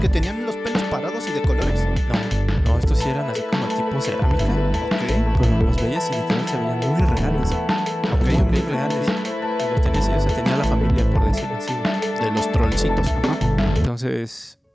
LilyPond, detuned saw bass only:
\new Staff \with { instrumentName = "Detuned saw bass" } { \clef bass \time 4/4 \key g \mixolydian \tempo 4 = 173 g,,8 r2. r8 | r8 f,,4 r4 g,,4 e,16 r16 | a,,8 r2. r8 | r8 g,,4 r4 a,,4. |
e,,8 r2. r8 | r8 d,,4 r2 b,,8 | a,,8 r2. r8 | r8 g,,4 r4 a,,4. |
g,,8 r2. r8 | r8 f,,4 r4 g,,4 e,8 | }